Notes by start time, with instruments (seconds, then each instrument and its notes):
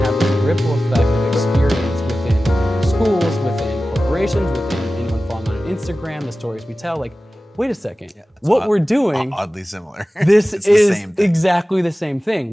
Already playing: grand piano C4 D#4 G4 G#4 C5
0.04 tine electric piano G2, ride
0.20 tine electric piano G2, snare, hi-hat pedal, ride
0.58 tine electric piano A#2, ride
0.95 tine electric piano A2, grand piano A3 C#4 E4 G#4 B4, kick, ride
1.32 grand piano A3 C#4 E4 G#4 B4, ride
1.55 kick, ride
1.70 tine electric piano E2, snare, hi-hat pedal, ride
2.09 ride
2.30 kick, ride
2.45 tine electric piano F#2, grand piano G#3 C#4 F4 F#4 A#4, kick, ride
2.83 grand piano G#3 C#4 F4 F#4 G4, kick, ride
2.93 grand piano G#4
3.05 ride
3.21 tine electric piano G#2, snare, hi-hat pedal, ride
3.43 grand piano F5
3.58 tine electric piano D2, grand piano C#5, ride
3.81 grand piano A#4
3.94 tine electric piano C#2, grand piano G#3 C#4 D#4 F4 C5, kick, ride
4.32 grand piano G#3 C#4 D#4 E4 A#4, kick, ride
4.42 grand piano F4
4.55 ride
4.70 tine electric piano F2, snare, hi-hat pedal, ride
5.09 kick, ride
5.30 ride
5.46 tine electric piano G#2, grand piano G#3 C4 D#4 G4 A#4, kick, ride
5.83 grand piano G#3 C4 D#4 G4 B4, kick, ride
5.93 grand piano C5
6.05 tine electric piano A#2, ride
6.21 tine electric piano A#2, grand piano D5, snare, hi-hat pedal, ride
6.43 grand piano D#5
6.58 tine electric piano A#2, grand piano D5, ride
6.81 grand piano C5
6.96 tine electric piano A2, grand piano A3 C#4 E4 G#4 B4, kick, ride
7.33 grand piano C4 E4 G#4 A4 B4, ride
7.40 grand piano C#4
7.55 kick, ride
7.70 tine electric piano G#2, snare, hi-hat pedal, ride
8.10 ride
8.30 kick
8.45 tine electric piano F#2, grand piano G#3 C#4 F4 F#4 A#4, kick, ride
8.82 grand piano G#3 C#4 F4 F#4 C5, kick, ride
9.05 tine electric piano A#2, snare, ride
9.21 tine electric piano A#2, grand piano G#5, snare, hi-hat pedal, ride
9.43 grand piano F#5, kick
9.59 tine electric piano G2, grand piano D#5, snare, ride
9.80 grand piano C#5, ride